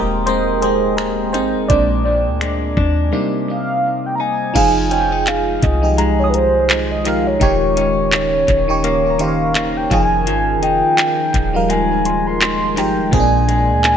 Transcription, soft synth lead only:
3.50 F5
4.06 G5
4.15 A#5
4.21 G#5
4.92 G5
5.28 F5
5.63 D#5
6.20 C#5
6.30 B4
6.35 C5
6.91 D#5
7.07 F5
7.27 C#5
9.21 F5
9.77 G5
9.92 G#5
10.63 G5
11.56 F5
11.70 G#5
12.27 C6
12.78 G5
13.14 G#5

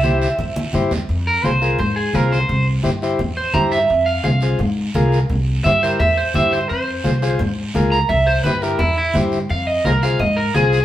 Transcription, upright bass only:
Already playing: C2
0.39 E2
0.74 G2
1.09 F2
1.44 C2
1.79 G#2
2.14 C2
2.49 C2
2.85 G2
3.19 E2
3.54 G2
3.90 F2
4.25 C2
4.60 G#2
4.95 C2
5.29 C2
5.65 G2
6.00 E2
6.35 G2
6.70 F2
7.05 C2
7.41 G#2
7.75 C#2
8.10 C2
8.45 G2
8.79 E2
9.15 G2
9.50 F2
9.86 C2
10.20 G#2
10.55 C2

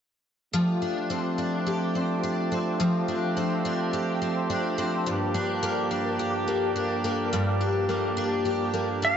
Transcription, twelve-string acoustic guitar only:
0.53 F3
0.82 D4
1.10 C4
1.38 D4
1.67 G4
1.95 C4
2.23 D4
2.52 C4
2.80 F3
3.08 D4
3.37 C4
3.65 D4
3.93 G4
4.22 C4
4.50 D4
4.78 C4
5.06 G2
5.34 D4
5.63 A#3
5.91 D4
6.19 G4
6.48 A#3
6.76 D4
7.04 A#3
7.33 G2
7.61 D4
7.89 A#3
8.17 D4
8.45 G4
8.74 A#3
9.02 D4

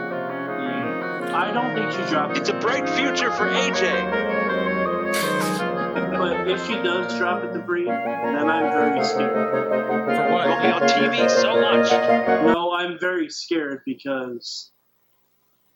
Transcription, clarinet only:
Already playing: A#3
0.47 A3
0.83 C4
1.20 A#3
1.93 G#3
2.30 A#3
2.67 C#4
3.03 C4
3.39 A#3
4.48 C4
4.85 G#3
5.22 F#3
5.59 A#3
5.96 C4
6.33 C4
6.71 A#3
8.24 C#5
8.61 A#4
8.98 A4
9.72 C5
10.07 A#4
10.44 C#5
10.81 C#5
11.17 C5
11.54 A#4
11.90 D#5
12.27 C#5

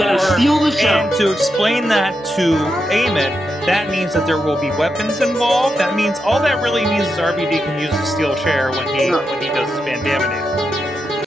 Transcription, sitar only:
Already playing: F#4
0.02 D5
0.27 D#4
0.44 D5
0.58 D5
0.71 D5
0.85 D5
0.97 D5
1.11 B4
1.26 D#5
1.40 C#5
1.54 B4
1.68 D4
1.82 D#4
1.95 B4
2.10 D5
2.24 D5
2.38 D5
2.52 D#4
2.65 F#4
2.80 D5
3.05 G#4
3.19 F#4
3.48 D5
3.62 G#4
3.72 F#4
3.89 D5
4.13 D#4
4.30 D5
4.55 D5
4.70 D5
4.95 D#5
5.09 D5
5.20 C#5
5.34 B4
5.49 C#5
5.62 D5
5.76 D#5
5.91 D#4
6.04 D5
6.17 D5
6.32 D#4
6.46 F#4
6.59 D5
6.72 D5
6.84 G#4
6.99 F#4
7.10 D5
7.23 D5
7.39 G#4
7.52 F#4
7.77 D5
7.92 D#4
8.03 D5
8.17 D5
8.29 D5
8.44 D5
8.57 D5
8.72 F#4
8.86 G#4
8.99 C#5
9.12 B4
9.27 G#4
9.40 F#4
9.53 G#4
9.67 D#4
9.79 D5
9.93 D5
10.04 D#4
10.19 F#4
10.32 D5
10.45 D5
10.57 G#4
10.72 F#4
10.83 D5
10.95 D5
11.09 G#4

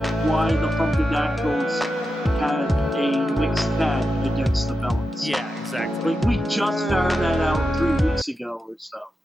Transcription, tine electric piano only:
Already playing: E3 F#3 A3 C#4 C#5
2.25 E3 F#3 A3 C#4
2.69 E3 F#3 A3 C#4
3.35 E3 F#3 A3 C#4
5.78 E3 F#3 A3 C#4
6.22 E3 G#3 B3 C#4
6.88 E3 G#3 B3 C#4

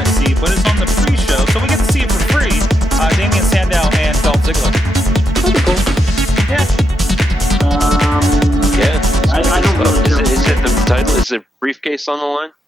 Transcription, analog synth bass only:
0.05 F#2
0.16 F#1
0.36 F#1
0.46 F#1
0.56 F#1
0.77 F#1
0.87 E1
0.97 F#1
1.18 F#1
1.28 F#1
1.38 F#1
1.58 F#2
1.69 F#2
1.79 F#1
1.99 F#1
2.09 F#1
2.20 F#1
2.40 F#1
2.50 E1
2.60 F#1
2.81 F#1
2.91 F#1
3.01 F#1
3.22 F#2
3.32 F#2
3.42 F#1
3.63 F#1
3.73 F#1
3.83 F#1
4.03 F#1
4.14 E1
4.24 F#1
4.44 F#1
4.54 F#1
4.65 F#1
4.85 F#2
4.95 F#2
5.05 F#1
5.26 F#1
5.36 F#1
5.46 F#1
5.67 F#1
5.77 F#1
5.87 F#1
6.07 F#1
6.18 F#1
6.28 F#1
6.48 F#2
6.58 F#2
6.69 F#1
6.89 F#1
6.99 F#1
7.09 F#1
7.30 F#1
7.40 E1
7.50 F#1
7.71 F#1
7.81 F#1
7.91 F#1
8.11 F#2
8.22 F#2
8.32 F#1
8.52 F#1
8.63 F#1
8.73 F#1
8.93 F#1
9.03 E1
9.14 F#1
9.34 F#1
9.44 F#1
9.54 F#1
9.75 F#2
9.85 F#2
9.95 F#1
10.16 F#1
10.26 F#1
10.36 F#1
10.56 F#1
10.67 E1
10.77 F#1
10.97 F#1
11.07 F#1
11.18 F#1

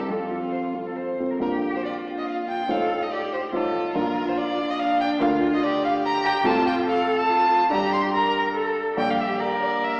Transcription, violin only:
0.00 G4
0.10 F4
1.42 A#4
1.75 C5
1.85 D5
2.18 D#5
2.28 F5
2.48 G5
2.70 F5
3.03 D#5
3.12 D5
3.33 C5
3.53 A4
3.96 A#4
4.28 C5
4.37 D5
4.70 D#5
4.79 F5
5.01 G5
5.21 F5
5.54 D#5
5.63 D5
5.84 F5
6.06 A#5
6.26 G5
6.46 A5
6.67 G5
6.88 F5
7.19 A5
7.71 A#5
7.93 C6
8.14 A#5
8.98 G5
9.10 F5
9.20 E5
9.40 D5
9.61 D5
9.84 E5

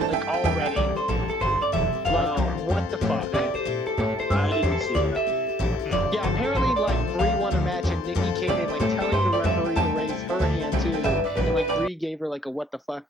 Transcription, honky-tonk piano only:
0.00 E3 A3 D4 C5 A5
0.13 E5 G5
0.33 E5 G5
0.45 E5 G5
0.61 F#5
0.66 G5
8.47 C5 E5 G5
8.68 C5 E5 G5
8.80 C5 E5 G5
9.00 C5 E5 G5
9.12 C5 E5 G5
9.32 C5 E5 G5
9.44 C5 E5 G5
9.64 C5 E5 G5
9.76 C5 E5 G5
9.97 C5 E5 G5
10.08 C5 E5 G5
10.29 C5 E5 A5
10.40 C5 E5 A5
10.60 C5 E5 A5
10.72 C5 E5 G5
10.92 C5 E5 G5
11.04 B4 D5 G5
11.24 B4 D5 E5
11.35 B4 D5 G5
11.57 B4 D5 G5
11.68 B4 D5 G5

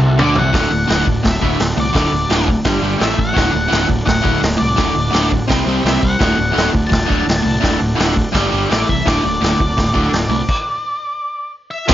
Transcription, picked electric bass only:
Already playing: C2
0.20 D2
0.37 C2
0.54 D1
0.72 D1
0.90 D1
1.07 D1
1.25 D1
1.43 D1
1.60 D1
1.77 C2
1.95 D1
2.12 D1
2.30 D1
2.65 G1
2.82 G1
3.01 A1
3.18 A1
3.37 D1
3.54 D1
3.72 D1
3.89 D1
4.08 D1
4.25 D1
4.42 D1
4.62 C2
4.78 D1
4.96 D1
5.13 D1
5.50 C2
5.66 C2
5.84 C2
6.03 C2
6.21 D1
6.39 D1
6.56 D1
6.75 D1
6.93 D1
7.10 D1
7.28 D1
7.45 C2
7.64 D1
7.82 D1
7.98 D1
8.34 G1
8.53 G1
8.72 A1
8.90 C2
9.07 D1
9.25 D1
9.42 D1
9.61 D1
9.78 D1
9.96 D1
10.12 D1
10.29 C2
11.89 F1

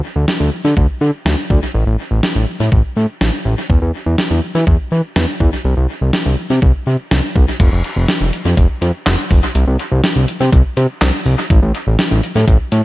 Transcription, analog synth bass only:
0.16 D2
0.40 D2
0.65 D3
0.77 D2
1.01 D3
1.25 D2
1.50 D2
1.74 A1
1.86 A1
2.11 A1
2.36 A1
2.60 A2
2.72 A1
2.97 A2
3.21 A1
3.45 A1
3.70 E2
3.82 E2
4.06 E2
4.31 E2
4.55 E3
4.67 E2
4.92 E3
5.16 E2
5.40 E2
5.65 C2
5.77 C2
6.01 C2
6.26 C2
6.50 C3
6.62 C2
6.87 C3
7.11 C2
7.36 C2
7.60 F1
7.72 F1
7.96 F1
8.21 F1
8.45 F2
8.57 F1
8.82 F2
9.06 F1
9.31 F1
9.55 C2
9.67 C2
9.92 C2
10.16 C2
10.40 C3
10.52 C2
10.77 C3
11.01 C2
11.26 C2
11.50 A1
11.62 A1
11.87 A1
12.11 A1
12.35 A2
12.48 A1
12.72 A2

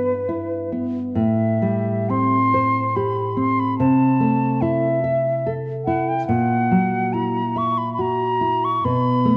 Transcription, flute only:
Already playing: B4
1.15 E5
2.10 C6
2.96 B5
3.38 C6
3.60 B5
3.79 A5
4.61 E5
5.85 F#5
6.09 G5
6.27 F#5
7.13 A#5
7.58 C#6
7.78 B5
7.94 B5
8.01 A#5
8.65 C#6
8.85 B5

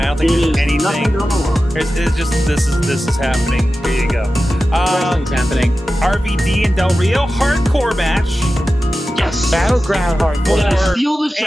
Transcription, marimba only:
0.29 C#4
0.44 C#4
0.54 G#4
0.69 D#4
0.80 D#4
0.94 A#3
1.05 A#4
1.20 D#4
1.31 C#4
1.56 G#4
1.81 G#3
2.22 D#4
2.32 A#4
2.58 A#4
2.72 F4
3.08 A#3
3.34 A#4
3.48 C#4
3.59 G#4
3.85 D#4
3.99 A#3
4.35 C#4
4.50 C#4
4.61 G#4
4.76 D#4
4.86 D#4
5.01 A#3
5.12 A#4
5.26 D#4
5.37 C#4
5.63 G#4
5.88 G#3
6.28 D#4
6.39 A#4
6.64 A#4
6.79 F4
7.15 A#3
7.41 A#4
7.55 C#4
7.66 G#4
7.91 D#4
8.06 A#3
8.42 C#4
8.57 C#4
8.67 G#4
8.82 D#4
8.93 D#4
9.08 A#3
9.18 A#4
9.33 D#4
9.44 C#4
9.69 G#4
9.95 G#3
10.35 D#4
10.46 A#4
10.71 A#4
10.86 F4

